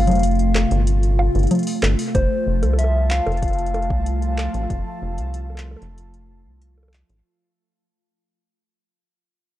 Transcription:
Already playing: C3 A3 F4 F5
0.07 F1, closed hi-hat, low conga
0.10 closed hi-hat, low conga
0.13 closed hi-hat, low conga
0.15 low conga
0.18 closed hi-hat, low conga
0.23 closed hi-hat
0.27 closed hi-hat
0.31 closed hi-hat
0.35 closed hi-hat
0.39 closed hi-hat
0.55 clap, high bongo
0.71 G1, closed hi-hat
0.87 closed hi-hat
1.03 closed hi-hat
1.19 high bongo
1.35 G1, closed hi-hat
1.39 closed hi-hat
1.43 closed hi-hat
1.47 closed hi-hat
1.51 closed hi-hat, low conga
1.55 closed hi-hat
1.59 closed hi-hat
1.63 closed hi-hat, open hi-hat
1.83 G1, clap, high bongo
1.99 open hi-hat
2.15 F1 F3 A3 F4 C5 A5, kick, closed hi-hat
2.47 F1
2.63 C2, closed hi-hat, high bongo
2.73 high bongo
2.79 E5, closed hi-hat
2.84 high bongo
3.11 F5, clap
3.26 F1, closed hi-hat, high bongo
3.32 closed hi-hat
3.37 closed hi-hat
3.42 kick, closed hi-hat
3.48 closed hi-hat
3.53 closed hi-hat
3.58 closed hi-hat
3.66 closed hi-hat
3.74 closed hi-hat, high bongo
3.82 closed hi-hat
3.90 C2, kick
4.06 closed hi-hat
4.22 closed hi-hat
4.38 clap, high bongo
4.54 A1, closed hi-hat
4.70 F1, kick, closed hi-hat
5.02 F1
5.18 C2, closed hi-hat
5.34 closed hi-hat
5.50 high bongo
5.55 clap, high bongo
5.61 high bongo
5.66 high bongo
5.71 high bongo
5.77 high bongo
5.82 F1, closed hi-hat
5.98 closed hi-hat
6.14 closed hi-hat
6.46 C2
6.62 closed hi-hat
6.78 high bongo
6.83 high bongo
6.88 high bongo
6.94 clap, closed hi-hat
7.09 A1, closed hi-hat

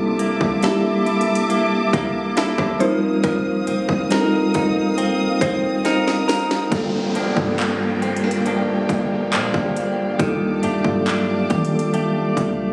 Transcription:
Already playing: C2 C3 G3 A#3 D4 E4 A4 E5 G5 A5 D6
0.19 A#3, closed hi-hat
0.41 C2, kick
0.61 G3 A#3 D4 E4 A4, snare, closed hi-hat
0.66 G4
1.06 E4, closed hi-hat
1.21 closed hi-hat
1.35 closed hi-hat
1.50 A#3, closed hi-hat
1.93 C2 A#3, kick, closed hi-hat
2.37 A#3 E4 A4, snare, closed hi-hat
2.58 F1, kick, cross-stick
2.79 F3 G3 C4 D#4 F4 C5 F5 D#6, closed hi-hat
2.83 A#4
3.24 F1 F3 A#4, kick, closed hi-hat
3.67 F1 C4, closed hi-hat
3.89 F1, kick
4.10 G3 C4 D#4 F4 A#4, snare, closed hi-hat
4.14 A4
4.20 A#4
4.33 C2
4.54 F1 D#4, kick, closed hi-hat
4.98 C2 C4, closed hi-hat
5.20 F1
5.41 F1 C4 C5, kick, closed hi-hat
5.85 C4 D#4 A#4, snare, closed hi-hat
6.08 snare
6.28 A#4, snare, open hi-hat
6.51 snare
6.70 G1 G2 G3 A#3 D4 F4 G4 F5 G5, kick, closed hi-hat, downlifter
6.75 A4
7.15 F3 A#3 D4, closed hi-hat
7.35 G2 G3 A#3 D4 F4, kick
7.40 A4
7.58 A#3, clap, closed hi-hat
8.02 C4, closed hi-hat
8.17 closed hi-hat
8.23 G3 A#3 D4 F4
8.27 A#4
8.31 closed hi-hat
8.46 F3 A#3 D4, closed hi-hat
8.89 G1, kick, closed hi-hat
9.32 A#2 F3 A#3 D4, clap, closed hi-hat
9.54 G1, kick
9.77 closed hi-hat
10.18 D#2 D#3 G3 A#3 D4 F4 A5 D6, kick, closed hi-hat
10.22 A4
10.63 D#2 A3 D4 G4, closed hi-hat
10.84 G2 F#3 A#3 D4 F4, kick
10.88 G3 A4
11.06 D4, clap, closed hi-hat
11.50 D#3 G4, kick, closed hi-hat
11.65 closed hi-hat
11.70 G3 A#3 D4 F4
11.75 A4
11.79 closed hi-hat
11.93 A3 D4 G4, closed hi-hat
12.37 C#2, kick, closed hi-hat

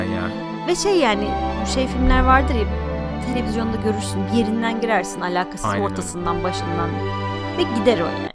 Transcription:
Already playing: E3 A3 E4 E5 A5
0.02 A3
0.21 C4
0.40 E4
0.56 A4
0.74 E4
0.91 C4
1.09 C#2 G3 C#4 E4 C#5 G5
1.28 E4
1.49 G4 A5
1.61 G5
1.66 A#4 F#5
1.77 G5
1.87 D2 F#3 G3 D4 B4 F#5
2.07 B3
2.26 D4
2.47 G4
2.67 D2 E3 A3 C5 E5
2.88 C4
3.11 F#3 D4 F#5
3.33 F#4
3.55 G2 G3 B4 G5
3.79 B3
4.01 D4
4.25 G4
4.48 D4
4.68 B3
4.91 G3
5.11 B3
5.31 D4
5.54 G4
5.76 D4
5.97 B3
6.17 G2 G3 D4 G4 B4 G5
6.58 A4
6.96 G3 D4 G4 B4 B5
7.38 E4
7.74 A5

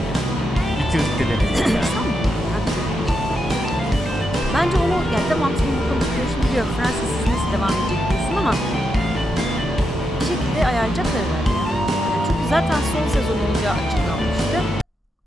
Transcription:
Already playing: F1 D2 A2
0.14 C2 D2 B2, snare, open hi-hat
0.35 C2 D2 A2
0.56 D1 D2 A2 G4, kick, open hi-hat
0.76 D1 D2 A2 A4
0.97 G1 D2 B2 D5, snare, open hi-hat
1.18 G1 D2 A2 C5
1.39 A#1 D2 A2 D5, kick, open hi-hat
1.60 A#1 D2 A2
1.81 C2 D2 B2 D5, snare, open hi-hat
2.02 C2 D2 A2
2.24 A1 D2 A2, kick, open hi-hat
2.44 A1 D2 A2
2.65 F1 D2 B2, snare, open hi-hat
2.86 F1 D2 A2
3.08 F1 D2 A2 A5, kick, open hi-hat
3.28 F1 D2 A2
3.36 G#5
3.49 C2 D2 B2 G5, snare, open hi-hat
3.65 A5
3.71 C2 D2 A2
3.79 F5, snare
3.92 G1 G2 D3 D5, kick, open hi-hat
4.06 C5
4.12 G1 G2 D3
4.21 D5
4.32 C2 G2 E3 C5, snare, open hi-hat
4.49 C2 G4
4.54 G2 D3
4.63 F4
4.74 E2 G2 D3 G4, kick, open hi-hat
4.92 F4
4.96 E2 G2 D3
5.05 A#4
5.17 F2 G2 E3, snare, open hi-hat
5.37 F2 G2 D3
5.58 D2 G2 D3, kick, open hi-hat
5.79 D2 G2 D3
6.00 A#1 G2 E3, snare, open hi-hat
6.21 A#1 G2 D3
6.42 A#1 G2 D3, kick, open hi-hat
6.63 A#1 G2 D3
6.84 F1 G2 E3, snare, open hi-hat
7.06 C#2 G2 D3
7.16 snare
7.26 D1 D2 A2 C6, kick, open hi-hat
7.47 D1 D2 A2
7.68 G1 D2 B2 C6, snare, open hi-hat
7.89 G1 D2 A2 A5
8.10 A#1 D2 A2 G5, kick, open hi-hat
8.30 A#1 D2 A2 A5
8.51 C2 D2 B2 G#5, snare, open hi-hat
8.73 C2 D2 A2 G5
8.94 A1 D2 A2 F5, kick, open hi-hat
9.14 A1 D2 A2 D5
9.35 F1 D2 B2 F5, snare, open hi-hat
9.57 F1 D2 A2 D5
9.77 F1 D2 A2, kick, open hi-hat
9.98 F1 D2 A2
10.19 C2 D2 B2, snare, open hi-hat
10.40 C2 D2 A2
10.53 snare
10.60 A#1 A#2 F3, kick, open hi-hat
10.82 A#1 A#2 F3
11.03 D2 A#2 G3, snare, open hi-hat
11.24 D2 A#2 F3
11.46 G2 A#2 F3 C6, kick, open hi-hat
11.67 G2 A#2 F3 A#5
11.87 G2 A#2 G3, snare, open hi-hat
12.09 G2 A#2 F3
12.29 A1 A2 E3, kick, open hi-hat
12.50 E2 A2 E3 G5
12.72 C#2 A2 F#3 C#5, snare, open hi-hat
12.92 C#2 A2 E3 A4
13.13 C#2 A2 E3 A4, kick, open hi-hat
13.35 C#2 A2 E3
13.54 G1 A2 F#3, snare, open hi-hat
13.76 C#2 A2 E3 G5
13.97 D1 D2 A2 F5, kick, open hi-hat
14.17 D1 D2 A2 D5
14.38 G1 D2 B2, snare, open hi-hat
14.59 G1 D2 A2 A4

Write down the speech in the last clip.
de bilir. Bitirdik de denebilir yani. Sanmıyorum ya bitirdik diyeceklerini. Bence onu yani tamam senin bu konudaki görüşünü biliyorum. Francis siz nasıl devam edecek diyorsun ama bir şekilde ayarlayacaklar herhalde ya. Yani çünkü zaten son sezon olacağı açıklanmıştı.